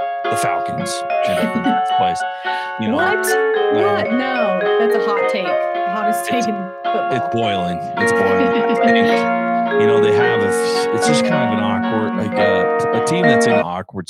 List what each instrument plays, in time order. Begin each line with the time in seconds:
Already playing: cavaquinho F5
0.00 cavaquinho G#4 C#5
0.24 cavaquinho F4 G#4 C#5 F5
0.78 cavaquinho F4 G#4 C#5 F5, vibraphone C#5
0.82 trumpet F4
1.10 trumpet F#4, cavaquinho G#4 C#5 F5, vibraphone D#5
1.36 cavaquinho F#4 A4 C#5 F#5, trumpet F#4, vibraphone C#5
1.64 cavaquinho A4 C#5 F#5, trumpet A4, vibraphone F#5
1.90 cavaquinho F#4 A4 C#5 F#5, trumpet A4, vibraphone F#5
2.20 cavaquinho A4 C#5 F#5
2.44 cavaquinho F#4 A4 C#5 F#5
2.99 vibraphone F#4, cavaquinho F#4 A4 C#5 F#5
3.03 trumpet A3
3.27 trumpet C#4, vibraphone A4, cavaquinho F#5
3.31 cavaquinho A4 C#5
3.52 trumpet C4, cavaquinho F#4 G#4 C5, vibraphone G#4
3.56 cavaquinho D#5
3.81 trumpet F4, cavaquinho C5 D#5, vibraphone C#5
3.86 cavaquinho G#4
4.05 trumpet F#4, vibraphone C#5
4.10 cavaquinho F#4 G#4 C5 D#5
4.36 trumpet F#4, cavaquinho C5 D#5, vibraphone D#5
4.40 cavaquinho G#4
4.61 trumpet C4, cavaquinho F#4, vibraphone G#4
4.66 cavaquinho G#4 C5 D#5
4.90 trumpet C#4, vibraphone A#4
5.15 trumpet D#4, vibraphone C5
5.22 cavaquinho F#4 G#4 C5 D#5
5.44 trumpet F4, vibraphone C#5
5.50 cavaquinho G#4 C5 D#5
5.74 cavaquinho F4 G#4 C#5 F5
6.03 cavaquinho G#4 C#5 F5
6.31 cavaquinho F4 G#4 C#5 F5
6.84 cavaquinho F4 G#4 C#5 F5
7.42 cavaquinho F4 G#4 C#5 F5
7.97 harp A#2, cavaquinho F4 A#4 C#5 F5
8.01 trumpet C#4, vibraphone A#4
8.50 cavaquinho F4 A#4 C#5 F5
8.55 harp C#3
8.77 trumpet D#4, vibraphone C5
8.81 harp A#3, cavaquinho A#4 C#5 F5
8.88 trumpet C#4, vibraphone A#4
9.09 harp F3, cavaquinho F4 A#4 C#5 F5, vibraphone C#5
9.17 trumpet F4
9.40 harp F4
9.65 harp A#2, cavaquinho F4 A#4 C#5 F5
9.71 trumpet C#4, vibraphone G#4
9.94 harp F3
10.19 harp F#2, cavaquinho F#4 A#4 C#5 F#5
10.23 trumpet C#4, vibraphone A#4
10.75 harp C#3, cavaquinho F#4 A#4 C#5 F#5
11.02 harp A#3, cavaquinho A#4 C#5 F#5
11.07 trumpet D#4, vibraphone C5
11.23 trumpet F#4, vibraphone D#5
11.29 harp F#3, cavaquinho F#4 A#4 C#5 F#5, trumpet F#4, vibraphone C#5
11.58 harp F#4
11.82 harp F#2, cavaquinho F#4 A#4 C#5 F#5
12.12 harp F#3
12.32 trumpet D#4, vibraphone C5
12.37 harp F#2, trumpet D#4, cavaquinho F#4 A#4 D#5 F5
12.41 vibraphone A#4
12.93 harp D#3, cavaquinho F#4 A#4 D#5 F5
13.22 harp A#3, trumpet C#4, vibraphone A#4, cavaquinho A#4 D#5 F5
13.49 harp F#3, cavaquinho F#4 A#4 D#5 F5, trumpet F#4, vibraphone D#5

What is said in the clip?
the Falcons end up in last place. You know, what? What? no, that's a hot take. Hottest take in football. It's boiling. It's boiling. I think you know they have a. It's just kind of an awkward, like uh, a, a team that's in an awkward